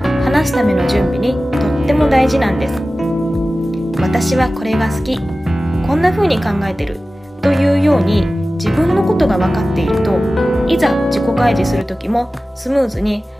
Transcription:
<<
  \new Staff \with { instrumentName = "Tine electric piano" } { \time 4/4 \key fis \phrygian \tempo 4 = 61 << { <cis' cis''>8 <b b'>4. <a a'>4 <e e'>8. r16 | r1 | <e e'>4 <fis fis'>4 <a a'>8 <b b'>8 <cis' cis''>8. r16 | } \\ { r4. <a cis' d' e'>2~ <a cis' d' e'>8 | <g d' fis'>4. r2 r8 | r4 <a cis' e'>4. r4 <g b cis'>8 | } >> }
  \new Staff \with { instrumentName = "Grand piano" } { \clef bass \time 4/4 \key fis \phrygian b,,8 r16 cis,16 r16 d,16 d,4~ d,16 r4 r16 | e,8 r16 d,16 r16 e,16 e,4~ e,16 r8. fis,8~ | fis,8 r16 b,,16 r16 cis,16 cis,4~ cis,16 r8. a,,8 | }
>>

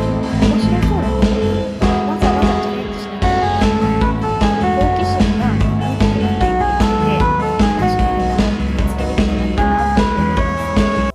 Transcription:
<<
  \new Staff \with { instrumentName = "Melodica" } { \time 4/4 \key fis \dorian \tempo 4 = 151 r1 | r1 | fis'8 gis'8 a'8 a'8 b'8 a'8 gis'8 fis'8~ | fis'4 r2. |
fis'8 gis'8 a'4 b'8 a'8 gis'8 fis'8~ | fis'4 r2. | gis'4 b'4 cis''4 cis''4 | }
  \new Staff \with { instrumentName = "Upright piano" } { \time 4/4 \key fis \dorian << { r1 | r1 | r1 | r2 r8 gis''8 a''8 fis''8 |
r1 | r1 | r1 | } \\ { <c' e' a'>2~ <c' e' a'>8 <c' e' a'>4. | r8 <e' fis' gis'>8 r8 <e' fis' gis'>8 <e' fis' gis'>8 r4. | <e' fis' a'>1~ | <e' fis' a'>1 |
<dis' fis' b'>1~ | <dis' fis' b'>2~ <dis' fis' b'>8 <dis' fis' b'>4. | <cis' e' gis'>1 | } >> }
  \new Staff \with { instrumentName = "Clean electric guitar" } { \time 4/4 \key fis \dorian c'8 c'8 e'8 a'8 c'8 e'8 c'8 a'8 | r1 | cis'8 cis'8 e'8 cis'8 e'8 a'8 cis'8 a'8 | cis'8 cis'8 e'8 cis'8 e'8 a'8 cis'8 a'8 |
fis8 fis8 b8 fis8 b8 dis'8 fis8 dis'8 | fis8 fis8 b8 fis8 b8 dis'8 fis8 dis'8 | gis8 gis8 cis'8 gis8 cis'8 e'8 gis8 e'8 | }
  \new Staff \with { instrumentName = "Clean electric guitar" } { \time 4/4 \key fis \dorian <a, e a c' e' a'>8 <a, e a c' e' a'>8. <a c' e' a'>8 <a c' e' a'>8. <a c' e' a'>8. <a, e a c' e' a'>8. | r8 <e gis b e' fis'>8 r8 <b e' fis'>8 <b e' fis'>8 r4. | <fis, cis e a cis' fis'>4 <e a cis' fis'>8 <e a cis' fis'>4 <e a cis' fis'>8 <e a cis' fis'>8 <e a cis' fis'>8 | <fis, cis e a cis' fis'>4 <e a cis' fis'>8 <e a cis' fis'>4 <e a cis' fis'>8 <e a cis' fis'>8 <e a cis' fis'>8 |
<b, fis b dis' fis'>4 <fis b dis' fis'>8 <fis b dis' fis'>4 <fis b dis' fis'>8 <fis b dis' fis'>8 <fis b dis' fis'>8 | <b, fis b dis' fis'>4 <fis b dis' fis'>8 <fis b dis' fis'>4 <fis b dis' fis'>8 <fis b dis' fis'>8 <fis b dis' fis'>8 | <cis e cis' e' gis'>4 <e cis' e' gis'>8 <e cis' e' gis'>4 <e cis' e' gis'>8 <e cis' e' gis'>8 <e cis' e' gis'>8 | }
  \new Staff \with { instrumentName = "Fingered electric bass" } { \clef bass \time 4/4 \key fis \dorian a,,8 r16 a,,8 r16 a,,8 e,8 c,4 fis,,8 | r8 e,,8 r8 e,,8 e,,8 r4. | fis,,8 fis,,4 a,,2 e,,8 | fis,,8 fis,,4 gis,,4. gis,,8 fis,,8 |
b,,8 b,,4 dis,2 a,,8 | b,,8 b,,4 cis,4. cis,8 b,,8 | cis,8 cis,4 e,2 b,,8 | }
  \new DrumStaff \with { instrumentName = "Drums" } \drummode { \time 4/4 hh8 hho8 <hh bd sn>8 hho8 <hh bd>8 hho8 <hh bd sn>8 hho8 | r8 <cymc bd sn>8 r8 <bd sn>8 <cymc bd sn>4 r4 | <cymc bd>8 hho8 <hh bd sn>8 hho8 <hh bd>8 hho8 <hh bd sn>8 hho8 | <hh bd>8 hho8 <hh bd sn>8 hho8 <hh bd>8 hho8 <hh bd sn>8 hho8 |
<hh bd>8 hho8 <hh bd sn>8 hho8 <hh bd>8 hho8 <hh bd sn>8 hho8 | <hh bd>8 hho8 <hh bd sn>8 hho8 <hh bd>8 hho8 <hh bd sn>8 hho8 | <hh bd>8 hho8 <hh bd sn>8 hho8 <hh bd>8 hho8 <hh bd sn>8 hho8 | }
>>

